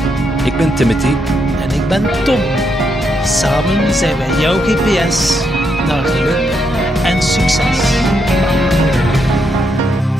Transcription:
<<
  \new Staff \with { instrumentName = "Lead electric guitar" } { \time 4/4 \key des \major \tempo 4 = 120 des'2. r4 | bes'8 c''8 ees''8 f''8 ees''4. des''8 | c''8 bes'4. r2 | bes'8 c''8 ees''8 f''8 ges''4. f''8~ |
f''8 des''4. r2 | }
  \new Staff \with { instrumentName = "Upright piano" } { \time 4/4 \key des \major <aes des' f' aes'>8 <aes des' f' aes'>8 <aes des' f' aes'>8 <aes des' f' aes'>8 <aes des' f' aes'>8 <aes des' f' aes'>8 <aes des' f' aes'>8 <aes des' f' aes'>8 | <aes c' ees' aes'>8 <aes c' ees' aes'>8 <aes c' ees' aes'>8 <aes c' ees' f'>8 <aes c' ees' aes'>8 <aes c' ees' aes'>8 <aes c' ees' aes'>8 <bes des' f' bes'>8~ | <bes des' f' bes'>8 <bes des' f' bes'>8 <bes des' f' bes'>8 <bes des' f' aes'>8 <bes des' f' bes'>8 <bes des' f' bes'>8 <bes des' f' bes'>8 <bes des' f' bes'>8 | <bes ees' ges' bes'>8 <bes ees' ges' c''>8 <bes ees' ges' bes'>8 <bes ees' ges' bes'>8 <bes ees' ges' bes'>8 <bes ees' ges' bes'>8 <bes ees' ges' bes'>8 <bes ees' ges' bes'>8 |
<aes des' f' aes'>8 <aes des' f' aes'>8 <aes des' f' aes'>8 <aes des' f' bes'>8 <aes des' f' aes'>8 <aes des' f' aes'>8 <aes des' f' aes'>8 <aes des' f' bes'>8 | }
  \new Staff \with { instrumentName = "Upright piano" } { \clef bass \time 4/4 \key des \major des4. r2 r8 | aes,4. r2 bes,8~ | bes,4 r2. | ees4. r2 r8 |
des4. r2 r8 | }
  \new Staff \with { instrumentName = "String section" } { \clef bass \time 4/4 \key des \major << { r1 | <c ees ees'>2.~ <c ees ees'>8 <des f f'>8~ | <des f f'>1 | <ees ges ges'>1 |
<des f f'>1 | } \\ { r1 | aes2.~ aes8 bes8~ | bes1~ | bes1 |
aes1 | } >> }
  \new Staff \with { instrumentName = "Fingered electric bass" } { \clef bass \time 4/4 \key des \major des,8 des,8 des,8 des,8 des,8 des,8 des,8 ges,,8 | aes,,8 aes,,8 aes,,8 aes,,8 aes,,8 bes,,8 aes,,8 bes,,8~ | bes,,8 bes,,8 bes,,8 bes,,8 bes,,8 bes,,8 bes,,8 des,8 | ees,8 ees,8 ees,8 ees,8 ees,8 f,8 ees,8 c,8 |
des,8 des,8 des,8 des,8 des,8 ees,8 des,8 ges,,8 | }
>>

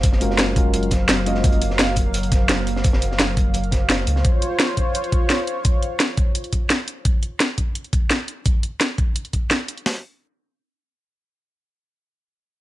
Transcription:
<<
  \new Staff \with { instrumentName = "Analog synth pad" } { \time 4/4 \key des \major \tempo 4 = 171 <ges bes f''>1~ | <ges bes f''>1~ | <ges bes f''>2.~ <ges bes f''>8 <f' c'' des''>8~ | <f' c'' des''>1~ |
<f' c'' des''>1 | r1 | r1 | r1 |
r1 | }
  \new Staff \with { instrumentName = "Tine electric piano" } { \time 4/4 \key des \major r8 <aes des' f' ges' bes'>4 <aes des' f' ges' bes'>4 r4 <aes des' f' ges' ees''>8~ | <aes des' f' ges' ees''>8 r2. r8 | r1 | r1 |
r1 | r1 | r1 | r1 |
r1 | }
  \new Staff \with { instrumentName = "Sub bass" } { \clef bass \time 4/4 \key des \major ges,,1 | ges,,1 | ges,,2.~ ges,,8 des,8 | r1 |
r1 | r1 | r1 | r1 |
r1 | }
  \new DrumStaff \with { instrumentName = "Drums" } \drummode { \time 4/4 <hh bd>16 sn16 hh16 sn16 <hh sn>8 <hh bd>8 hh16 hh16 <hh bd sn>8 <hh sn>8 hh16 sn16 | <hh bd>16 hh16 hh16 sn16 <hh sn>8 <hh bd>8 hh16 hh16 <hh bd sn>8 <hh sn>8 hh16 sn16 | <hh bd>16 sn16 hh16 sn16 <hh sn>8 <hh bd>8 hh16 hh16 <hh bd sn>8 <hh sn>8 hh16 sn16 | <hh bd>8 hh8 <hh sn>8 <hh bd>8 hh16 hh16 <hh bd>8 <hh sn>8 hh8 |
<hh bd>8 hh8 <hh sn>8 <hh bd>8 hh16 hh16 <hh bd>8 <hh sn>8 hh8 | <hh bd>8 hh8 <hh sn>8 <hh bd>8 hh16 hh16 <hh bd>8 <hh sn>8 hh8 | <hh bd>8 hh8 <hh sn>8 <hh bd>8 hh16 hh16 <hh bd>8 <hh sn>8 hh16 hh16 | <hho sn>4 r4 r4 r4 |
r4 r4 r4 r4 | }
>>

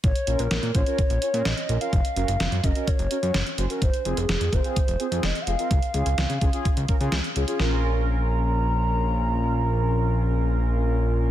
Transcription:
<<
  \new Staff \with { instrumentName = "Soft synth lead" } { \time 4/4 \key bes \minor \tempo 4 = 127 des''8. bes'8. des''8 des''4 ees''8. f''16 | f''4. ees''8 des''4. r8 | c''8. aes'8. c''8 c''4 ees''16. ges''32 f''8 | f''2. r4 |
bes''1~ | bes''1 | }
  \new Staff \with { instrumentName = "Analog polysynth" } { \time 4/4 \key bes \minor r8 <des' f' bes'>16 r8. <des' f' c''>16 <des' f' bes'>16 r8 <des' f' des''>16 <des' f' bes'>16 r8 <des' f' bes'>16 <des' f' bes'>16 | r8 <des' ges' bes'>16 r8. <des' ges' bes'>16 <des' ges' bes'>16 r8 <des' ges' bes'>16 <des' ges' des''>16 r8 <des' ges' c''>16 <des' ges' bes'>16 | r8 <c' f' aes'>16 r8. <c' f' bes'>16 <c' f' aes'>16 r8 <c' f' aes'>16 <c' f' aes'>16 r8 <c' f' aes'>16 <c' f' bes'>16 | r8 <des' f' aes'>16 r8. <des' f' aes'>16 <des' f' aes'>16 r8 <des' f' bes'>16 <des' f' aes'>16 r8 <des' f' aes'>16 <des' f' aes'>16 |
<des' f' bes'>1~ | <des' f' bes'>1 | }
  \new Staff \with { instrumentName = "Analog synth bass" } { \clef bass \time 4/4 \key bes \minor bes,,16 r16 bes,,16 bes,,16 bes,,16 bes,16 bes,,16 r8 bes,,16 r16 bes,16 bes,,16 r16 bes,,16 r16 | ges,,16 r16 ges,,16 ges,,16 ges,,16 ges,16 ges,,16 r8 ges,,16 r16 ges,16 ges,,16 r16 ges,,16 r16 | f,,16 r16 f,,16 f,,16 f,,16 f,16 f,,16 r8 f,,16 r16 f,16 f,,16 r16 f,,16 r16 | des,16 r16 des,16 des,16 des,16 des16 des,16 r8 des,16 r16 des16 des,16 r16 des,16 r16 |
bes,,1~ | bes,,1 | }
  \new DrumStaff \with { instrumentName = "Drums" } \drummode { \time 4/4 <hh bd>16 hh16 hh16 hh16 <hh sn>16 hh16 <hh bd>16 hh16 <hh bd>16 hh16 hh16 hh16 <hh sn>16 hh16 hh16 hh16 | <hh bd>16 hh16 hh16 hh16 <hh sn>16 hh16 <hh bd>16 hh16 <hh bd>16 hh16 hh16 hh16 <hh sn>16 hh16 hh16 hh16 | <hh bd>16 hh16 hh16 hh16 <hh sn>16 hh16 <hh bd>16 hh16 <hh bd>16 hh16 hh16 hh16 <hh sn>16 hh16 hh16 hh16 | <hh bd>16 hh16 hh16 hh16 <hh sn>16 hh16 <hh bd>16 hh16 <hh bd>16 hh16 <hh bd>16 hh16 <hh sn>16 hh16 hh16 hh16 |
sn4 r4 r4 r4 | r4 r4 r4 r4 | }
>>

